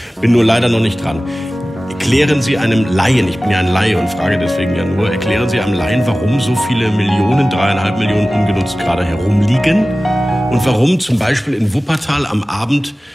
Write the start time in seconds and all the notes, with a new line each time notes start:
0.17 F#2
0.46 A#3
0.73 C#4
1.00 C#3
1.25 C#4
1.51 A#3
1.76 F#2
2.03 C#3
2.29 C#4
2.57 C#3
2.85 C#4
3.14 A#3
3.42 F#2 F#5
3.70 A#3
3.95 C#4 F5
4.20 C#3 D#5
4.46 C#4 C#5
4.74 A#3
4.98 F#2 B4
5.26 F#3 C#5
5.56 B3
5.79 D#3 D#5
6.07 B3
6.33 F#3
6.57 F#2 A#5
6.85 F#3
7.09 C#4 G#5
7.32 C#3 F#5
7.57 C#4 F5
7.85 F#3
8.06 A#1 D#5
8.31 F#3 F5
8.58 C#4
8.80 A#2 F5
9.06 C#4
9.29 F#3
9.54 B1 D#5
9.81 D#3
10.05 D#4 F#5
10.29 B2 G#5
10.56 D#4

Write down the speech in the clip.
bin nur leider noch nicht dran. Erklären Sie einem Laien, ich bin ja ein Laie und frage deswegen ja nur, erklären Sie einem Laien, warum so viele Millionen, dreieinhalb Millionen ungenutzt gerade herumliegen? Und warum zum Beispiel in Wuppertal am Abend